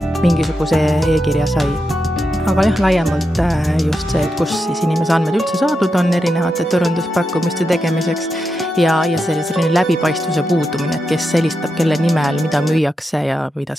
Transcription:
Already playing: E1 D4 G4 E5 F#5
0.01 high conga, cabasa
0.15 G4, cabasa
0.30 E1, closed hi-hat, cabasa
0.44 kick, clap, closed hi-hat, cabasa
0.59 cabasa
0.72 E2 D4 F#4 G4 A4 G5, high conga, cabasa
0.88 closed hi-hat, cabasa
1.02 E1 B4, kick, closed hi-hat, cabasa
1.17 closed hi-hat, cabasa
1.31 B1, cabasa
1.47 closed hi-hat, cabasa
1.60 G4, kick, clap, closed hi-hat, high conga, cabasa
1.76 E1, cabasa
1.89 F#4, low conga, cabasa
2.05 closed hi-hat, low conga, cabasa
2.16 E1 G3 D4 F#4, kick, closed hi-hat, cabasa
2.22 E5
2.33 closed hi-hat, high conga, cabasa
2.48 cabasa
2.63 E1, closed hi-hat, cabasa
2.77 kick, clap, closed hi-hat, cabasa
2.92 closed hi-hat, cabasa
3.05 E2 D4 F#4 G4 G5, cabasa
3.21 closed hi-hat, cabasa
3.35 E1, kick, closed hi-hat, cabasa
3.50 closed hi-hat, cabasa
3.64 E2, cabasa
3.79 closed hi-hat, cabasa
3.93 G4, kick, clap, closed hi-hat, high conga, cabasa
4.08 B1, closed hi-hat, cabasa
4.21 D4 F#4 G4 E5, low conga, cabasa
4.37 closed hi-hat, low conga, cabasa
4.49 F#3 A3 C#4 E4 F#4 G#4 F#5 A6, closed hi-hat, cabasa
4.55 E5
4.67 cabasa
4.81 cabasa
4.96 closed hi-hat, cabasa
5.10 closed hi-hat, cabasa
5.25 cabasa
5.40 C#5, cabasa
5.54 closed hi-hat, cabasa
5.68 closed hi-hat, cabasa
5.83 closed hi-hat, cabasa
5.98 cabasa
6.12 closed hi-hat, cabasa
6.26 B4, closed hi-hat, cabasa
6.42 cabasa
6.56 cabasa
6.71 closed hi-hat, cabasa
6.85 A4, closed hi-hat, cabasa
7.00 cabasa
7.14 cabasa
7.29 closed hi-hat, cabasa
7.43 closed hi-hat, cabasa
7.58 cabasa
7.72 E4, cabasa
7.87 closed hi-hat, cabasa
8.01 closed hi-hat, cabasa
8.16 closed hi-hat, cabasa
8.31 cabasa
8.45 closed hi-hat, cabasa
8.60 F#4, closed hi-hat, cabasa
8.75 cabasa
8.89 cabasa
9.04 closed hi-hat, cabasa
9.15 E3 G3 B3 D4 E4 G4 F#5, closed hi-hat, cabasa
9.21 D5
9.33 cabasa
9.47 cabasa
9.56 C#5
9.62 B4, closed hi-hat, cabasa
9.76 closed hi-hat, cabasa
9.91 cabasa
10.05 F#4, cabasa
10.20 closed hi-hat, cabasa
10.34 closed hi-hat, cabasa
10.49 closed hi-hat, cabasa
10.64 cabasa
10.78 closed hi-hat, cabasa
10.92 closed hi-hat, cabasa
11.08 cabasa
11.22 cabasa
11.37 closed hi-hat, cabasa
11.51 closed hi-hat, cabasa
11.66 cabasa
11.80 cabasa
11.95 closed hi-hat, cabasa
12.09 closed hi-hat, cabasa
12.24 closed hi-hat, cabasa
12.38 cabasa
12.53 closed hi-hat, cabasa
12.67 closed hi-hat, cabasa

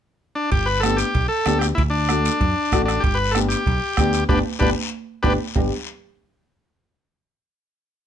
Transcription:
0.35 D4
0.52 G1 G4, bombo low, high conga, high timbale, long guiro
0.66 B4
0.80 B3 A4, bombo rim, high conga, high timbale, short guiro
0.84 D4 G4
0.97 G4, high timbale, short guiro
1.15 B1, bombo low, high timbale, long guiro
1.28 A4
1.46 D2 B3 D4 G4, bombo rim, high conga, high timbale, low timbale, short guiro
1.59 G4, bombo rim, high timbale, short guiro
1.75 D2 E4, bombo low, high conga, high timbale, long guiro
1.90 D4
2.09 A3 D4 F#4, bombo rim, high conga, high timbale, short guiro
2.25 high timbale, short guiro
2.40 F#2, bombo low, high conga, high timbale, long guiro
2.72 A1 A3 D4 F#4, bombo low, bombo rim, high conga, high timbale, short guiro
2.86 D4, bombo rim, high timbale, short guiro
3.00 G1 G4, bombo low, high timbale
3.04 long guiro
3.15 B4
3.32 B3 D4 A4, bombo rim, high conga, short guiro
3.36 G4, high timbale
3.49 G4, high timbale, short guiro
3.66 B1, bombo low, high conga, high timbale, long guiro
3.97 D2 B3 D4 G4, bombo low, bombo rim, high conga, high timbale, short guiro
4.13 high timbale, short guiro
4.29 G1 B3 D4 G4 B4, bombo low, high conga, high timbale, long guiro
4.59 G1 B3 D4 G4 B4, bombo low, high conga, high timbale, long guiro
5.23 G1 B3 D4 G4 B4, bombo low, high conga, high timbale, long guiro
5.55 G1 B3 D4 G4, bombo low, low conga, low timbale, long guiro

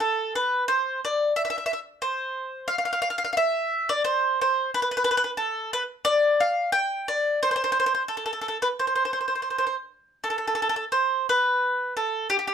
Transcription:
0.00 A4
0.35 B4
0.68 C5
1.05 D5
1.36 E5
1.45 E5
1.50 E5
1.58 E5
1.66 E5
1.73 E5
2.02 C5
2.68 F5
2.78 F5
2.85 F5
2.93 F5
3.02 F5
3.10 F5
3.18 F5
3.25 F5
3.33 F5
3.37 E5
3.89 D5
4.05 C5
4.41 C5
4.74 B4
4.82 B4
4.91 B4
4.97 B4
5.04 B4
5.11 B4
5.17 B4
5.24 B4
5.37 A4
5.73 B4
6.05 D5
6.40 F5
6.72 G5
7.08 D5
7.43 C5
7.51 C5
7.56 C5
7.64 C5
7.72 C5
7.80 C5
7.86 C5
7.95 C5
8.08 A4
8.17 A4
8.26 A4
8.33 A4
8.41 A4
8.48 A4
8.62 B4
8.79 C5
8.87 C5
8.96 C5
9.05 C5
9.13 C5
9.21 C5
9.28 C5
9.35 C5
9.42 C5
9.50 C5
9.58 C5
9.67 C5
10.24 A4
10.30 A4
10.38 A4
10.48 A4
10.55 A4
10.62 A4
10.69 A4
10.76 A4
10.92 C5
11.29 B4
11.97 A4
12.30 G4
12.39 G4
12.47 G4

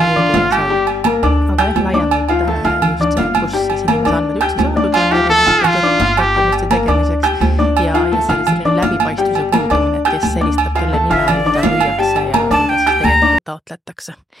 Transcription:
Already playing: A1 F4 F6
0.16 D4 D5 D6, high conga, low conga
0.34 G1 F4 F5 F6, high conga, low timbale, low agogo
0.51 G4, low agogo
0.69 G3 G4 G5, high conga
0.87 high conga, low agogo
1.04 A#3 A#4 A#5, high conga, low agogo
1.23 D2 D4 D5 D6, high conga, low agogo
1.41 high conga
1.58 G4 G5 G6, high conga, low agogo
1.76 D2, high conga, low timbale, low agogo
1.94 D4 D5 D6, high conga
2.11 high conga, low agogo
2.29 F3 F4 F5, high conga, low agogo
2.47 A3 A4 A5, high conga
2.64 D2 F4 F5 F6, high conga, low agogo
2.82 high conga, low conga, low agogo
3.00 D4 D5 D6, high conga, low conga
3.17 G1 F4 F5 F6, high conga, low agogo
3.35 high conga, low agogo
3.53 G3 G4 G5, high conga
3.70 high conga, low agogo
3.88 A#3 A#4 A#5, high conga, low agogo
4.05 D2 D4 D5 D6, high conga, low agogo
4.23 high conga
4.41 G4 G5 G6, high conga, low agogo
4.58 D2, high conga, low timbale, low agogo
4.76 D4 D5 D6, high conga
4.94 F4, low agogo
5.11 F3 F4 G4 F5, high conga, low agogo
5.29 A3 A4 A5, high conga
5.47 A1 F4 F5 F6, high conga, low agogo
5.64 F4, high conga, low conga, low agogo
5.82 D4 D5 D6, high conga
5.99 G1 F4 F5 F6, high conga, low agogo
6.17 G4, low agogo
6.35 G3 G4 G5, high conga
6.52 high conga, low agogo
6.70 A#3 A#4 A#5, high conga, low agogo
6.88 D2 D4 D5 D6, low agogo
7.06 high conga
7.23 G4 G5 G6, high conga, low agogo
7.41 D2, high conga, low timbale, low agogo
7.58 D4 D5 D6, high conga
7.77 high conga, low agogo
7.94 F3 F4 F5, high conga, low agogo
8.12 A3 A4 A5, high conga
8.29 A1 F4 F5 F6, high conga, low agogo
8.47 high conga, low conga, low agogo
8.65 D4 D5 D6, high conga, low conga
8.82 G1 F4 F5 F6, high conga, low agogo
9.00 high conga, low agogo
9.18 G3 G4 G5, high conga
9.35 high conga, low agogo
9.52 A#3 A#4 A#5, high conga, low agogo
9.70 D2 D4 D5 D6, high conga, low agogo
9.89 high conga
10.05 G4 G5 G6, high conga, low agogo
10.23 D2, high conga, low agogo
10.41 D4 D5 D6, high conga
10.58 high conga, low agogo
10.75 F3 F4 F5, high conga, low agogo
10.93 A3 A4 A5, high conga
11.10 A1 F4 E5 F5 F6, high conga, low agogo
11.28 D5, high conga, low conga, low agogo
11.46 D4 D5 D6, high conga
11.63 G1 F4 F5 F6, high conga, low timbale, low agogo
11.81 low agogo
11.98 G3 G4 G5 A5, high conga
12.16 high conga, low agogo
12.34 A#3 A#4 A#5, high conga, low agogo
12.50 D2 D4 D5 A5 D6, high conga, low agogo
12.68 G5, high conga
12.86 G4 G5 G6, high conga, low agogo
13.04 D2 A#5, high conga, low agogo
13.22 D4 D5 D6, high conga

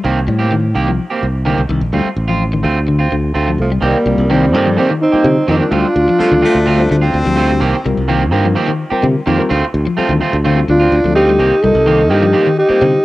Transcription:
0.04 C2 D#3 A#3 C4 G4
0.28 A2 G3
0.39 A#3 C4 G4
0.52 D#3
0.75 C2 D#3 A#3 G4, muted clean electric guitar stroke
0.88 F3
1.10 A#3 C4 G4
1.23 C2
1.45 D3 D#3 A#3 C4 G4
1.58 C2
1.69 C2 D#3
1.81 A#1
1.93 D2 G3 A3 C4 F4
2.05 muted fingered electric bass stroke
2.17 A1
2.28 F3 C4 F4
2.53 D#3
2.63 D2 A3 C4 F4
2.88 D3
2.99 C4 F4
3.12 D2 D3
3.34 D2 A3 C4 F4
3.48 F3
3.58 C2 F3 A3
3.72 G3
3.81 C2 D#3 G3 A#3 C4 G4
4.06 C2 G3 C4 F4 A#4
4.18 C2
4.30 D#3 G3 A#3 C4 G4
4.53 G2 D#3 G3 A#3 C4 F4 G4 A4
4.67 F3
4.77 D#3 G3 A#3 C4 G4
4.90 D#3
5.02 C4 D#4
5.12 G3 A#3 C4 F4 G4 C5, muted fingered electric bass stroke
5.24 C3 D3
5.47 F2 D#3 A#3 C4 D#4 G4
5.60 G3 C4 D4 F4 A#4
5.71 D2 G3 A3 C4 F4
5.96 D2
6.09 F3
6.19 F3 G3 A3 C4 F4 A4, muted clean electric guitar stroke, muted fingered electric bass stroke
6.31 D2 D#3
6.42 A3 C4 F4
6.55 D2
6.66 D3 A3 C4 F4
6.78 G3 C4 F4 C5
6.91 D2 D3 A3
7.01 C4 F4
7.14 D2
7.25 D2 F3 G3 C4 F4 G4
7.36 A3 C4 F4
7.51 G3
7.60 C2 D#3 A#3 C4 G4
7.85 C2 G3 C4 F4 A#4
7.97 C2
8.08 D#3 A#3 C4 G4
8.31 G2 D#3 G3 A#3 C4 F4 G4 A#4
8.45 F3
8.56 D#3 A#3 C4 G4
8.68 D#3
8.91 G3 C4 F4 G4 A#4, muted fingered electric bass stroke, muted clean electric guitar stroke
9.03 C3 D3
9.26 F2 D#3 A#3 C4 G4
9.37 G3 C4 F4 A#4
9.49 D2 A3 C4 F4, muted clean electric guitar stroke
9.74 D2
9.87 F3
9.97 G3 A3 C4 F4 A4, muted fingered electric bass stroke
10.09 D2 D#3
10.20 A3 C4 F4
10.33 D2
10.44 D3 A3 C4 F4
10.55 G3 C4 F4 A4
10.68 D2 D3 D4 F4
10.79 C4 F4
10.92 D2
11.03 D2 F3 G3 C4 F4 A4
11.15 A3 C4 D#4 F4 G4
11.29 G3
11.39 C2 D#3 A#3 C4 G4
11.63 C2 G3 C4 D#4 F4 A4 A#4
11.75 C2
11.86 D#3 A#3 C4 G4
12.10 G2 D#3 G3 A#3 C4 D#4 F4 G4 A#4
12.23 F3
12.33 D#3 A#3 C4 G4
12.46 D#3
12.58 D#4 G4
12.69 G3 A#3 C4 F4 G4 C5, muted fingered electric bass stroke
12.82 C3 D3

